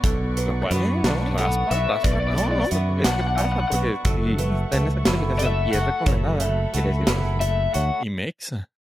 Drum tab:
HH |xxxxxx|xxxxxx|xxxxxx|xxxxxx|
SD |---o--|---o--|---o--|---o--|
BD |o-----|o-----|o-----|o-----|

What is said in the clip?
Lo cual no. raspa, raspa, raspa no, no. bastante bien. Es que pasa, porque si está en esa calificación y es recomendada, quiere decir Ah, que sí. Y mexa,